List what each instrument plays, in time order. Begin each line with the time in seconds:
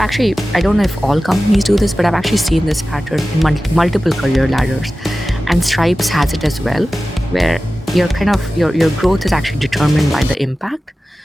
0.14 picked electric bass A1
0.37 picked electric bass A1, snare, open hi-hat
0.61 picked electric bass E2, kick
0.84 picked electric bass A1, kick, open hi-hat
1.30 picked electric bass A1, snare, open hi-hat
1.54 picked electric bass A1, kick
1.77 picked electric bass A1, kick, open hi-hat
2.01 picked electric bass A1
2.24 picked electric bass A1, snare, open hi-hat
2.48 picked electric bass E2, kick
2.71 picked electric bass A1, kick, open hi-hat
3.17 picked electric bass A1, snare, open hi-hat
3.41 picked electric bass A1, kick
3.65 picked electric bass A1, kick, open hi-hat
3.87 picked electric bass A1
4.10 picked electric bass A1, snare, open hi-hat
4.35 picked electric bass E2, kick
4.58 picked electric bass A1, kick, open hi-hat
5.05 picked electric bass A1, snare, open hi-hat
5.28 picked electric bass A1, kick
5.52 picked electric bass A1, kick, open hi-hat
5.75 picked electric bass A1
5.98 picked electric bass A1, snare, open hi-hat
6.22 picked electric bass E2, kick
6.45 picked electric bass A1, kick, open hi-hat
6.92 picked electric bass A1, snare, open hi-hat
7.16 picked electric bass A1, kick
7.39 picked electric bass A1, kick, open hi-hat
7.62 picked electric bass A1
7.87 picked electric bass A1, snare, open hi-hat
8.10 picked electric bass E2, kick
8.33 picked electric bass A1, kick, open hi-hat
8.80 picked electric bass A1, snare, open hi-hat
9.03 picked electric bass A1, kick
9.27 picked electric bass A1, kick, open hi-hat
9.49 picked electric bass A1
9.72 picked electric bass A1, snare
9.87 snare
9.96 picked electric bass E2, snare
10.11 snare
10.21 picked electric bass A1, kick, crash